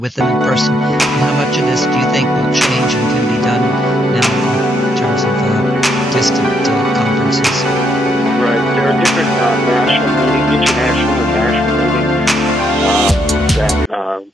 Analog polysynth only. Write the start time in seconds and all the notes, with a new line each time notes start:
0.20 A3 D4 F#4 B4 F#5
0.41 A3 D4 F#4 B4 F#5
0.51 A3 D4 F#4 B4 F#5
0.61 A3 D4 F#4 B4 F#5
0.81 A3 D4 F#4 B4 F#5
1.01 A3 D4 F#4 B4 B5
1.21 A3 D4 F#4 B4 F#5
1.31 A3 D4 F#4 B4 A5
1.41 A3 D4 F#4 B4 F#5
1.62 A3 D4 F#4 B4 F#5
1.82 A3 D4 F#4 B4 F#5
2.02 A3 D4 F#4 B4 F#5
2.12 A3 D4 F#4 B4 F#5
2.22 A3 D4 F#4 B4 F#5
2.42 A3 D4 F#4 B4 F#5
2.62 A3 D4 F#4 B4 B5
2.82 A3 D4 F#4 B4 F#5
2.93 A3 D4 F#4 B4 A5
3.03 A3 D4 F#4 B4 F#5
3.23 A3 D4 F#4 B4 F#5
3.43 A3 C#4 G4 B4 F#5
3.63 A3 C#4 G4 B4 F#5
3.73 A3 C#4 G4 B4 F#5
3.83 A3 C#4 G4 B4 F#5
4.03 A3 C#4 G4 B4 F#5
4.23 A3 C#4 G4 B4 A5
4.43 A3 C#4 G4 B4 F#5
4.53 A3 C#4 G4 B4 G5
4.63 A3 C#4 G4 B4 F#5
4.84 A3 C#4 G4 B4 F#5
5.04 A3 C#4 G4 B4 F#5
5.24 A3 C#4 G4 B4 F#5
5.34 A3 C#4 G4 B4 F#5
5.44 A3 C#4 G4 B4 F#5
5.64 A3 C#4 G4 B4 F#5
5.84 A3 C#4 G4 B4 A5
6.14 A3 C#4 G4 B4 F#5
6.24 A3 C#4 G4 B4 F#5
6.44 A3 C#4 G4 B4 G5
6.65 A3 C#4 G4 B4 F#5
6.85 A3 C#4 G4 B4 F#5
6.95 A3 C#4 G4 B4 F#5
7.05 A3 C#4 G4 B4 F#5
7.25 A3 C#4 G4 B4 F#5
7.45 A3 C#4 G4 B4 A5
7.65 A3 C#4 G4 B4 F#5
7.76 A3 C#4 G4 B4 G5
7.85 A3 C#4 G4 B4 F#5
8.06 A3 C#4 G4 B4 F#5
8.26 A3 C#4 G4 B4 F#5
8.46 A3 C#4 G4 B4 F#5
8.56 A3 C#4 G4 B4 F#5
8.66 A3 C#4 G4 B4 F#5
8.86 A3 C#4 G4 B4 F#5
9.06 A3 C#4 B4 A5
9.26 A3 C#4 G4 B4 F#5
9.37 A3 C#4 G4 B4 G5
9.47 A3 C#4 G4 B4 F#5
9.67 A3 C#4 G4 B4 F#5
9.87 A3 D4 F4 C5 F5
10.07 A3 D4 F4 C5 F5
10.17 A3 D4 F4 C5 F5
10.27 A3 D4 F4 C5 F5
10.47 A3 D4 F4 C5 F5
10.68 A3 D4 F4 C5 A5
10.88 A3 D4 F4 C5 F5
10.98 A3 D4 F4 C5 G5
11.08 A3 D4 F4 C5 F5
11.28 A3 D4 F4 C5 F5
11.48 A3 D4 F4 C5 F5
11.68 A3 D4 F4 C5 F5
11.78 A3 D4 F4 C5 F5
11.88 A3 D4 F4 C5 F5
12.08 A3 D4 F4 C5 F5
12.29 A3 D4 C5
12.49 A3 D4 F4 C5 F5
12.59 A3 D4 F4 C5 G5
12.69 A3 D4 F4 C5 F5
12.89 A3 D4 F4 C5 F5
13.09 A3 D4 F#4 B4 F#5
13.29 A3 D4 F#4 B4 F#5
13.39 A3 D4 F#4 B4 F#5
13.49 A3 D4 F#4 F#5
13.69 A3 D4 F#4 B4 F#5